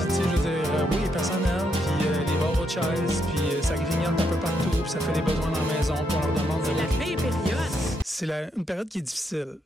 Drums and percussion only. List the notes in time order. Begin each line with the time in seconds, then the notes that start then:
0.09 open hi-hat, cabasa
0.23 mid tom, cabasa
0.36 kick, closed hi-hat, cabasa
0.64 closed hi-hat, cabasa
0.78 cabasa
0.91 snare, closed hi-hat, cabasa
1.05 cabasa
1.18 open hi-hat, cabasa
1.32 cabasa
1.45 kick, closed hi-hat, cabasa
1.59 cabasa
1.73 snare, closed hi-hat, cabasa
1.87 cabasa
2.00 snare, closed hi-hat, cabasa
2.14 cabasa
2.27 open hi-hat, cabasa
2.41 mid tom, cabasa
2.54 kick, closed hi-hat, cabasa
2.82 closed hi-hat, mid tom, cabasa
2.96 cabasa
3.08 snare, closed hi-hat, cabasa
3.22 cabasa
3.36 open hi-hat, cabasa
3.50 cabasa
3.63 kick, closed hi-hat, cabasa
3.77 cabasa
3.91 closed hi-hat, cabasa
4.05 cabasa
4.18 snare, closed hi-hat, cabasa
4.32 cabasa
4.46 open hi-hat, cabasa
4.59 mid tom, cabasa
4.73 kick, closed hi-hat, cabasa
5.00 closed hi-hat, cabasa
5.15 cabasa
5.27 snare, closed hi-hat, cabasa
5.42 cabasa
5.55 open hi-hat, cabasa
5.69 cabasa
5.82 kick, closed hi-hat, cabasa
5.96 cabasa
6.09 snare, closed hi-hat, cabasa
6.22 cabasa
6.37 snare, closed hi-hat, cabasa
6.51 cabasa
6.64 open hi-hat, cabasa
6.78 mid tom, cabasa
6.91 kick, closed hi-hat, cabasa
7.05 cabasa
7.18 closed hi-hat, mid tom, cabasa
7.32 cabasa
7.46 snare, closed hi-hat, high tom, cabasa
7.59 high tom, cabasa
7.72 open hi-hat, cabasa
7.86 mid tom, cabasa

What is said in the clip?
tu sais, je veux dire, euh, oui, personnel, puis euh, les barreaux de chaises, puis euh, ça grignote un peu partout, puis ça fait les besoins dans la maison, puis on leur demande de C'est la mettre... les- période. C'est une période qui est difficile.